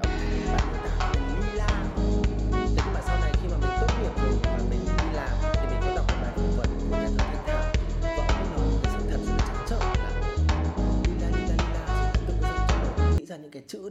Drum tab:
CC |x---------------|----------------|----------------|----------------|
HH |-xoxxxoxxxoxxxox|xxoxxxoxxxoxxxox|xxoxxxoxxxoxxxox|xxoxxxoxxxoxxxox|
SH |-xxxxxxxxxxxxxxx|xxxxxxxxxxxxxxxx|xxxxxxxxxxxxxxxx|xxxxxxxxxxxxxxxx|
CP |----x--x----x---|----x-------x---|----x-------x---|----x-------x---|
BD |o---o---o---o---|o---o---o---o---|o---o---o---o---|o---o---o---o---|

CC |----------------|----------------|
HH |xxoxxxoxxxoxxxox|xxoxxxoxxxoxxxox|
SH |xxxxxxxxxxxxxxxx|xxxxxxxxxxxxxxxx|
CP |----x--x----x---|----x-------x---|
BD |o---o---o---o---|o---o---o---o---|